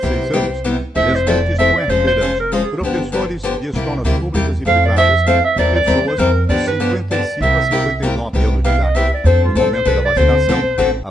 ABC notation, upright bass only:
X:1
M:3/4
L:1/8
Q:"Swing" 1/4=195
K:C
V:1 name="Upright bass" clef=bass
C,,6 | [K:F] F,,,6 | F,,,6 | G,,,6 |
C,,2 D,,2 E,,2 | F,,6 | E,,2 E,,2 F,,2 | G,,6 |
C,,6 | [K:C] C,,6 | F,,2 B,,,2 C,,2 | D,,2 B,,,2 A,,,2 |]